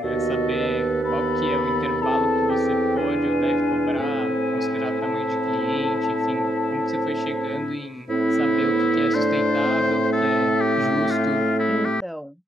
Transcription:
<<
  \new Staff \with { instrumentName = "Flute" } { \time 4/4 \key a \minor \tempo 4 = 59 dis''8 r8 b''4 a''8 g''8 gis''4 | gis''4 a''2~ a''8 r8 | c''4 d''8 e''2~ e''8 | }
  \new Staff \with { instrumentName = "Clarinet" } { \time 4/4 \key a \minor fis'8 b'4 r8 a'4 b'4 | c''2.~ c''8 r8 | e'4 d'8 c'2~ c'8 | }
  \new Staff \with { instrumentName = "Oboe" } { \time 4/4 \key a \minor a'4 a'4 a'8 g'8 f'4 | e'4 e'2~ e'8 r8 | e'4 c''4 a'8 g'8 f'8 e'16 g'16 | }
  \new Staff \with { instrumentName = "French horn" } { \time 4/4 \key a \minor b4 b4 c'4 d'4 | c'4 c'2~ c'8 r8 | c'8 b8 a2. | }
  \new Staff \with { instrumentName = "Bassoon" } { \clef bass \time 4/4 \key a \minor dis,2 e,2 | a,2.~ a,8 r8 | a,1 | }
>>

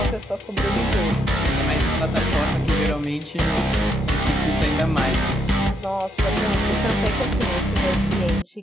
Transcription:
<<
  \new Staff \with { instrumentName = "Distorted electric guitar" } { \clef bass \time 4/4 \key c \minor \tempo 4 = 171 r4. c,4 aes,8 c,8 c,8 | c,4 ees,8 c,8 fis,8 c,8 c,8 g,8 | r4. c,4 aes,8 c,8 c,8 | c,4 ees,8 c,8 fis,8 c,8 c,8 g,8 |
r4. aes,8 c,8 des,4 g,8 | <c, g, c>8 <c, g,>8 <c, g, c>8 <c, g,>8 <c, g, c>8 <c, g,>8 <c, g,>8 <c, g,>8 | }
  \new Staff \with { instrumentName = "Picked electric bass" } { \clef bass \time 4/4 \key c \minor r4. c,,4 aes,,8 c,,8 c,,8 | c,,4 ees,,8 c,,8 fis,,8 c,,8 c,,8 g,,8 | r4. c,,4 aes,,8 c,,8 c,,8 | c,,4 ees,,8 c,,8 fis,,8 c,,8 c,,8 g,,8 |
r4. aes,,8 c,,8 des,,4 g,,8 | c,,8 c,,8 c,,4 c,,4 c,,4 | }
  \new DrumStaff \with { instrumentName = "Drums" } \drummode { \time 4/4 <bd cymr>8 cymr8 cymr8 <bd cymr>8 <cymr sn>8 <bd cymr>8 sn8 bd8 | <cymc bd>8 cymr8 <bd cymr>8 cymr8 <cymr sn>8 <bd cymr>8 cymr8 <bd cymr>8 | <bd cymr>8 cymr8 cymr8 <bd cymr>8 <cymr sn>8 <bd cymr>8 cymr8 <bd cymr>8 | <bd cymr>8 cymr8 <bd cymr>8 cymr8 <cymr sn>8 <bd cymr>8 cymr8 <bd cymr>8 |
<bd cymr>8 cymr8 cymr8 <bd cymr>8 <cymr sn>8 <bd cymr>8 sn8 sn8 | <cymc bd>8 cymc16 bd16 <cymc sn>8 cymc8 <cymc bd>8 <cymc bd>8 <cymc sn>8 <cymc bd>8 | }
>>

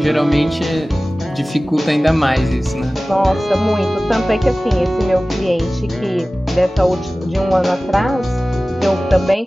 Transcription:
<<
  \new Staff \with { instrumentName = "Clean electric guitar" } { \time 4/4 \key b \dorian \tempo 4 = 102 r8 <a e' gis' cis''>16 r8. <a e' gis' cis''>16 r4 r16 <a e' gis' cis''>16 <a e' gis' cis''>16 r16 <e' gis' cis''>16 | <d' e' a' cis''>16 r16 <d' e' a' cis''>16 r8. <d' e' a' cis''>16 r4 r16 <d' e' a' cis''>16 <d' e' a' cis''>16 r16 <e' a' cis''>16 | r8 <d' e' a' cis''>16 r8. <d' e' a' cis''>16 r4 r16 <d' e' a' cis''>16 <d' e' a' cis''>16 r16 <fis' gis' d''>16 | r8 <b fis' gis' d''>16 r8. <b fis' gis' d''>16 r4 r16 <b fis' gis' d''>16 <b fis' gis' d''>16 r16 <e' gis' cis''>16 | }
  \new Staff \with { instrumentName = "Tenor saxophone" } { \time 4/4 \key b \dorian e'4.~ e'16 r2 r16 | r4 cis'8 gis'4. fis'8 fis'8~ | fis'4. r2 r8 | r4 cis'8 b4. cis'4 | }
  \new Staff \with { instrumentName = "Tine electric piano" } { \time 4/4 \key b \dorian r4. a''8 e''4 fis''4 | r1 | r2 r8 d''8 fis''8 gis''8 | r1 | }
  \new Staff \with { instrumentName = "Tine electric piano" } { \time 4/4 \key b \dorian r16 <cis fis b e' a'>8 r16 <cis fis b e' b'>16 r16 <cis fis b e' b'>4~ <cis fis b e' b'>16 r4 r16 | <cis fis b e' a'>8. r8 <cis fis b e' b'>8. r8 <cis fis b e' fis'>4 r8 | r16 <cis fis b e' fis'>8 r16 <cis fis b e' a'>16 r16 <cis fis b e' a'>4~ <cis fis b e' a'>16 r8. <cis fis b e' gis'>8~ | <cis fis b e' gis'>4 r16 <cis fis b e' fis'>8. r8 <cis b e' fis' gis'>4 <cis fis b e' gis'>8 | }
  \new Staff \with { instrumentName = "Trombone" } { \clef bass \time 4/4 \key b \dorian e4.~ e16 r2 r16 | r4 cis8 gis4. fis8 fis8~ | fis4. r2 r8 | r4 cis8 b,4. cis4 | }
  \new Staff \with { instrumentName = "Fingered electric bass" } { \clef bass \time 4/4 \key b \dorian b,16 r8 e,8 r16 fis,8 fis8. fis8 r16 e,8 | b,,8 r16 b,,16 r8 fis,16 r16 fis,8. a,,8. b,,16 r16 | e,16 r8 a,,8 r16 b,,8 b,8. b,,8 r16 e,8 | e,8 r16 e,16 r8 b,,16 r16 b,,8. eis,8. fis,16 r16 | }
  \new DrumStaff \with { instrumentName = "Drums" } \drummode { \time 4/4 hh8 <hh bd>16 hh16 <hh sn>16 hh16 <hho bd>16 hh16 hh16 hh16 hh8 <hh sn>16 hh16 <hho bd>16 hh16 | <hh bd>16 <hh bd>16 <hh bd>16 sn16 <hh sn>16 hh16 <hh bd>16 hh16 hh16 hh16 hh16 hh16 <hh sn>16 hh16 <hho bd>16 hh16 | <hh bd>16 bd16 <hh bd>16 hh16 <hh sn>16 hh16 <hho bd>16 hh16 hh16 hh16 hh8 <hh sn>16 hh16 <hho bd>16 <hh sn>16 | hh16 hh16 <hh bd>16 sn16 <hh sn>16 hh16 <hh bd>16 hh16 hh16 hh16 hh16 hh16 <hh sn>16 hh16 <hho bd>16 <hh sn>16 | }
>>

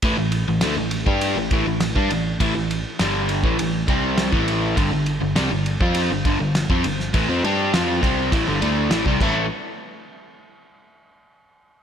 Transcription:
<<
  \new Staff \with { instrumentName = "Overdriven electric guitar" } { \clef bass \time 4/4 \key a \minor \tempo 4 = 101 <a, e>16 <a, e>8 <a, e>16 <d a>16 <a, e>8 <g d' g'>8 <a, e>16 <a, e>16 <a, e>8 <g d'>16 <a, e>8 | <a, e>16 <a, e>8 r16 <g, d g>8. <a, e>16 <a, e>8 <c g c'>8. <a, e a>8. | <g, d>16 <g, d>8 <g, d>16 <c g>16 <g, d>8 <f c' f'>8 <g, d>16 <g, d>16 <g, d>8 <f c'>16 <g, d>8 | <a, e>16 <f c'>16 <g d' g'>8 <f c' f'>8 <c g c'>8 <a, e>16 <g, d>16 <d a d'>8 <a, e>16 <c g>16 <a, e a>8 |
r1 | }
  \new Staff \with { instrumentName = "Picked electric bass" } { \clef bass \time 4/4 \key a \minor a,,16 a,,8 a,,16 d,16 a,,8 g,8 a,,16 a,,16 a,,8 g,16 a,,8 | a,,16 a,,8 r16 g,,8. a,,16 a,,8 c,8. a,,8. | g,,16 g,,8 g,,16 c,16 g,,8 f,8 g,,16 g,,16 g,,8 f,16 g,,8 | a,,16 f,16 g,8 f,8 c,8 a,,16 g,,16 d,8 a,,16 c,16 a,,8 |
r1 | }
  \new DrumStaff \with { instrumentName = "Drums" } \drummode { \time 4/4 <bd cymr>8 cymr8 <cymr sn>8 cymr16 bd16 cymr8 <bd cymr>8 <cymr sn>16 bd16 cymr8 | <bd cymr>8 cymr8 <cymr sn>8 cymr16 bd16 cymr8 <bd cymr>8 <cymr sn>16 bd16 cymr8 | <bd cymr>8 cymr8 <cymr sn>8 cymr16 bd16 cymr8 <bd cymr>8 <cymr sn>16 bd16 cymr16 sn16 | <bd cymr>8 cymr8 <cymr sn>8 <bd cymr>8 <bd cymr>8 cymr8 <cymr sn>16 bd16 <cymc bd>8 |
r4 r4 r4 r4 | }
>>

